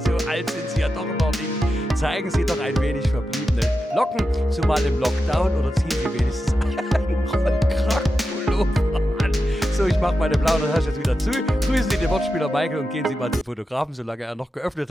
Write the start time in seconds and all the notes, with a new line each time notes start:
Already playing: C#3 G#3 D#4 F4 A#4
0.05 A#3 C#4 F4 G#4 A#4, kick
0.19 snare
0.47 A#3 C#4 F4 G#4 C#5, finger snap, snare
0.76 kick
1.20 kick
1.33 finger snap, snare
1.62 A#3 C#4 F4 G#4, kick
1.90 G#2 G#3 C4 D#4 G4, kick
2.34 G#3 C4 D#4 G4 G#4, kick
2.48 snare
2.76 G#3 C4 D#4 G4 C5, kick
3.05 kick
3.33 snare
3.48 kick
3.62 D#5, kick, snare
3.90 F5
4.19 C#2 G#3 C#4 F4 G#4 A#4, kick
4.62 C2 G#3 C#4 F4 G#4, kick
4.76 snare
5.04 C#2 G#3 C#4 F4 G#4, finger snap, snare
5.33 C#2 C#5, kick
5.77 A#1, kick
5.90 A#4, finger snap, snare
6.05 G#3 C#4 F4 G#4
6.19 C2, kick
6.48 C#2, kick
6.91 C2 G#3 C#4 F4 G#4 C5, kick
7.33 A#1 G#3 C#4 F4 G#4 C#5
7.48 D#5
7.62 C2 C#5, kick
7.90 C5, snare
8.05 C#2, kick
8.19 finger snap, snare
8.47 G1 G#3 C#4 F4 G#4
8.76 G#1 G#3 C4 D#4 G#4 A#4, kick
9.20 G1 G#3 C4 D#4 G#4, kick
9.34 snare
9.62 G#1 G#3 C4 D#4 G#4 C5, finger snap, snare
9.90 G#1 D#5, kick
10.34 F1, kick
10.48 A#4, finger snap, snare
10.76 G1 G#3 C4 D#4 G#4, kick
11.05 G#1, kick, closed hi-hat
11.20 closed hi-hat
11.33 closed hi-hat
11.48 G1 G#3 C4 D#4 G#4 C5, kick
11.62 snare, closed hi-hat
11.77 closed hi-hat
11.90 F1 G#3 C4 D#4 G#4 D#5, finger snap, kick, snare, closed hi-hat
12.06 F5
12.19 D#5
12.48 C5
13.04 G#3 C4 D#4 G#4
13.33 C#2 F3 G#3 C#4 F4 G#4, kick, crash, shaker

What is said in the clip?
So alt sind Sie ja doch noch nicht. Zeigen Sie doch ein wenig verbliebene Locken, zumal im Lockdown, oder ziehen Sie wenigstens einen Rollkragenpullover an. So, ich mache meine Plaudertasche jetzt wieder zu. Grüßen Sie den Wortspieler Michael und gehen Sie mal zum Fotografen, solange er noch geöffnet